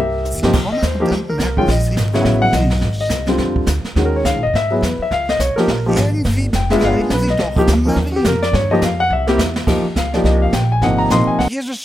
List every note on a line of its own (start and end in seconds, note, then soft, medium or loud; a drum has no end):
0.00 0.32 C2 medium
0.00 0.43 G4 medium
0.00 0.51 A#4 medium
0.00 0.40 E5 medium
0.25 hi-hat pedal medium
0.34 0.43 E2 medium
0.43 0.53 G2 medium
0.43 0.53 C3 medium
0.43 0.53 F3 medium
0.43 0.53 A#3 medium
0.43 0.54 D#4 medium
0.43 0.54 G4 medium
0.43 snare medium
0.53 brush sweep soft
0.53 kick medium
0.53 snare soft
0.53 crash medium
0.71 0.83 D#5 medium
0.71 muted upright bass stroke soft
0.82 1.10 D#2 medium
0.82 1.25 C5 medium
0.82 kick soft
0.82 snare medium
0.82 hi-hat pedal medium
1.00 1.10 F3 medium
1.00 1.10 A#3 medium
1.00 1.10 D#4 medium
1.00 1.11 G4 medium
1.11 1.38 D2 medium
1.11 brush sweep soft
1.11 kick soft
1.11 snare soft
1.29 1.56 A#4 medium
1.39 1.67 C2 medium
1.39 kick soft
1.39 snare medium
1.39 hi-hat pedal medium
1.57 1.67 D#3 medium
1.57 1.67 G#3 medium
1.57 1.67 C#4 medium
1.57 1.68 F4 medium
1.57 1.68 G5 medium
1.57 kick soft
1.68 1.95 A#1 medium
1.68 2.12 D#5 medium
1.68 brush sweep medium
1.68 kick soft
1.68 snare soft
1.97 2.24 G#1 medium
1.97 kick soft
1.97 snare medium
1.97 hi-hat pedal medium
2.13 2.51 C#3 medium
2.13 2.52 F#3 medium
2.13 2.52 B3 medium
2.13 2.52 E4 medium
2.13 2.41 C#5 medium
2.13 snare soft
2.25 2.52 A1 medium
2.25 brush sweep soft
2.25 kick soft
2.25 snare soft
2.42 2.53 F#5 loud
2.53 2.80 B1 medium
2.53 2.97 D#5 medium
2.53 kick soft
2.53 snare medium
2.53 hi-hat pedal medium
2.70 snare soft
2.81 3.09 G#1 medium
2.81 brush sweep soft
2.81 kick soft
2.81 snare soft
3.01 3.27 D#5 medium
3.09 3.38 C2 medium
3.09 kick soft
3.09 snare medium
3.09 hi-hat pedal medium
3.27 3.65 D3 medium
3.27 3.66 G3 medium
3.27 3.66 C4 medium
3.27 3.66 F4 medium
3.27 snare soft
3.38 3.66 F2 medium
3.38 brush sweep soft
3.38 kick soft
3.38 snare soft
3.56 kick medium
3.67 3.84 D2 medium
3.67 kick soft
3.67 snare medium
3.67 hi-hat pedal medium
3.84 muted upright bass stroke soft
3.84 snare soft
3.95 4.24 D#2 medium
3.95 4.39 D#3 medium
3.95 4.39 G#3 medium
3.95 4.40 C#4 medium
3.95 4.06 F#4 medium
3.95 brush sweep soft
3.95 kick soft
3.95 snare soft
4.05 4.15 A#4 medium
4.16 4.25 C#5 medium
4.25 4.34 C#2 medium
4.25 4.42 F5 medium
4.25 kick soft
4.25 snare medium
4.25 hi-hat pedal medium
4.34 4.43 A#1 medium
4.43 4.53 F#1 medium
4.43 4.53 D#5 medium
4.54 4.81 G#2 medium
4.54 4.72 E5 medium
4.54 brush sweep soft
4.54 kick soft
4.54 snare soft
4.71 4.81 F#3 medium
4.71 4.81 B3 medium
4.71 4.82 E4 medium
4.71 4.82 G#4 medium
4.82 4.98 E2 medium
4.82 5.00 B4 medium
4.82 kick soft
4.82 snare medium
4.82 hi-hat pedal medium
4.99 5.12 E5 medium
4.99 muted upright bass stroke soft
5.11 5.38 C#2 medium
5.11 5.28 F5 loud
5.11 brush sweep soft
5.11 kick soft
5.11 snare soft
5.29 5.40 D#5 loud
5.29 snare soft
5.39 5.55 C2 medium
5.39 5.57 C#5 medium
5.39 kick soft
5.39 snare medium
5.39 hi-hat pedal medium
5.56 5.67 F3 medium
5.56 5.67 A#3 medium
5.56 5.68 D#4 medium
5.56 5.68 G4 medium
5.56 5.93 A#4 medium
5.56 muted upright bass stroke soft
5.56 snare soft
5.68 5.96 A#1 medium
5.68 brush sweep soft
5.68 kick soft
5.68 snare soft
5.86 5.96 F3 medium
5.86 5.96 A#3 medium
5.86 5.97 D#4 medium
5.86 5.97 G4 medium
5.96 6.24 G#1 medium
5.96 kick soft
5.96 snare medium
5.96 hi-hat pedal medium
6.25 6.53 G1 medium
6.25 brush sweep medium
6.25 kick soft
6.25 snare medium
6.53 6.81 F1 medium
6.53 6.71 G5 medium
6.53 kick soft
6.53 snare medium
6.53 hi-hat pedal medium
6.70 7.08 G#3 medium
6.70 7.09 B3 medium
6.70 7.09 D4 medium
6.70 7.09 F4 medium
6.70 6.82 E5 medium
6.70 snare soft
6.81 6.98 G1 medium
6.81 7.00 F5 medium
6.81 brush sweep soft
6.81 kick soft
6.81 snare medium
6.99 7.11 G#4 medium
6.99 muted upright bass stroke soft
7.10 7.38 B1 medium
7.10 7.29 B4 medium
7.10 kick soft
7.10 snare medium
7.10 hi-hat pedal medium
7.27 7.56 D#5 medium
7.27 snare soft
7.39 7.67 C2 medium
7.39 brush sweep medium
7.39 kick soft
7.39 snare medium
7.56 7.67 F3 medium
7.56 7.67 A#3 medium
7.56 7.67 D#4 medium
7.56 7.68 G4 medium
7.56 kick medium
7.67 7.95 D2 medium
7.67 kick soft
7.67 snare medium
7.67 hi-hat pedal medium
7.85 7.95 F3 medium
7.85 7.96 A#3 medium
7.85 7.96 D#4 medium
7.85 7.96 A#4 medium
7.96 8.24 D#2 medium
7.96 brush sweep medium
7.96 kick soft
7.96 snare soft
8.16 8.26 G4 medium
8.24 8.53 F2 loud
8.24 8.43 A#4 medium
8.24 kick soft
8.24 snare medium
8.24 hi-hat pedal medium
8.43 8.53 D5 loud
8.43 snare soft
8.53 8.81 G2 medium
8.53 8.71 C#5 medium
8.53 brush sweep medium
8.53 kick soft
8.53 snare soft
8.71 8.81 F3 medium
8.71 8.81 A#3 medium
8.71 8.82 D#4 medium
8.71 8.82 G4 medium
8.71 8.82 D#5 medium
8.82 9.10 F2 medium
8.82 9.00 F5 medium
8.82 kick soft
8.82 snare medium
8.82 hi-hat pedal medium
9.00 9.11 F#5 loud
9.10 9.37 C2 medium
9.10 9.65 E5 medium
9.27 9.37 A#3 medium
9.27 9.38 C4 medium
9.27 9.38 E4 medium
9.27 9.38 G4 medium
9.27 snare medium
9.38 9.66 E2 medium
9.38 snare medium
9.38 hi-hat pedal medium
9.56 snare medium
9.67 9.83 F2 medium
9.67 9.83 F3 medium
9.67 9.83 A#3 medium
9.67 9.83 D#4 medium
9.67 9.83 G4 medium
9.67 brush sweep soft
9.67 kick medium
9.67 snare soft
9.67 crash medium
9.83 muted upright bass stroke soft
9.96 10.24 C#2 medium
9.96 10.13 F5 medium
9.96 kick soft
9.96 snare medium
9.96 hi-hat pedal soft
10.13 10.51 F3 medium
10.13 10.52 A#3 medium
10.13 10.52 D#4 medium
10.13 10.52 G4 medium
10.13 10.24 D5 medium
10.13 snare soft
10.24 10.52 C2 medium
10.24 10.42 D#5 medium
10.24 brush sweep soft
10.24 kick soft
10.24 snare soft
10.42 10.53 F5 medium
10.53 10.80 A#1 medium
10.53 10.70 G5 medium
10.53 kick soft
10.53 snare medium
10.53 hi-hat pedal medium
10.72 10.82 G#5 medium
10.81 11.09 G#1 medium
10.81 11.09 C3 medium
10.81 11.10 F3 medium
10.81 11.10 A#3 medium
10.81 11.10 D#4 medium
10.81 10.99 F#5 medium
10.81 brush sweep soft
10.81 kick soft
10.81 snare soft
10.98 11.09 A#5 medium
11.10 11.26 A#1 medium
11.10 11.48 C3 medium
11.10 11.48 F3 medium
11.10 11.48 A#3 medium
11.10 11.48 D#4 medium
11.10 11.28 C6 loud
11.10 kick soft
11.10 snare medium
11.10 hi-hat pedal medium
11.27 11.38 G#5 medium
11.27 muted upright bass stroke soft
11.39 11.48 C2 medium
11.39 11.48 F#5 medium
11.39 brush sweep medium
11.39 kick soft
11.39 snare soft